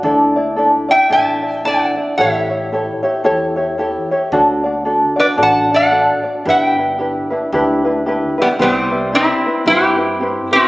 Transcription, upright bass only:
X:1
M:4/4
L:1/8
Q:"Swing" 1/4=112
K:G
V:1 name="Upright bass" clef=bass
D,,4 A,,,4 | A,,,4 E,,4 | D,,4 A,,,4 | G,,,4 D,,4 |
[K:C] C,,4 G,,4 |]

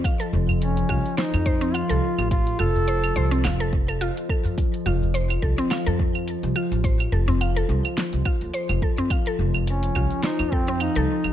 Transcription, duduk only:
X:1
M:4/4
L:1/8
Q:"Swing 16ths" 1/4=106
K:none
V:1 name="Duduk"
z2 _D2 _E2 F2 | F A4 z3 | z8 | z8 |
z2 _D2 _E C E2 |]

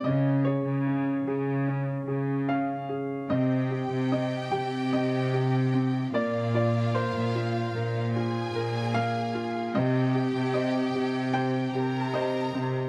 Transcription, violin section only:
X:1
M:4/4
L:1/8
Q:1/4=74
K:Cm
V:1 name="Violin section"
z8 | [Gg]6- [Gg] [Ff]- | [Ff]4 [Aa]4 | [Gg]4- [Gg] [Bb]3 |]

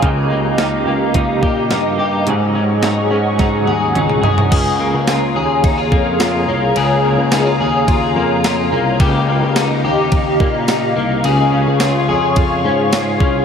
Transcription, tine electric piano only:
X:1
M:4/4
L:1/16
Q:1/4=107
K:Bbm
V:1 name="Tine electric piano" clef=bass
D,,6 D,,4 B,,2 =G,,2 G,,2 | A,,6 A,,4 E,,2 D,,2 C,,2 | D,,3 D,,3 E,,4 F,,4 C,,2 | D,,3 D,,3 E,,4 F,,4 C,,2 |
D,,3 D,,3 E,,4 B,,4 C,,2 | D,,3 D,,3 F,,4 A,,4 C,,2 |]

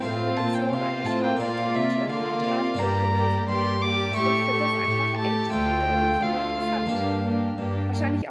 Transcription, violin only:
X:1
M:4/4
L:1/16
Q:1/4=88
K:Bblyd
V:1 name="Violin"
f2 a g f2 a g f2 e2 f4 | [K:Gdor] b4 c'2 d'2 ^c'6 a2 | g4 f8 z4 |]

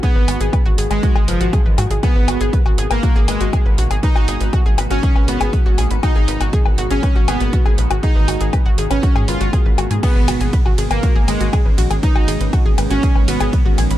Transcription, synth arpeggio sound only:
X:1
M:4/4
L:1/16
Q:1/4=120
K:G#m
V:1 name="Synth arpeggio sound"
G B F G B F G B F G B F G B F G | G B F G B F G B F G B F G B F G | B F G B F G B F G B F G B F G B | F G B F G B F G B F G B F G B F |
G B F G B F G B F G B F G B F G | G B F G B F G B F G B F G B F G | B F G B F G B F G B F G B F G B |]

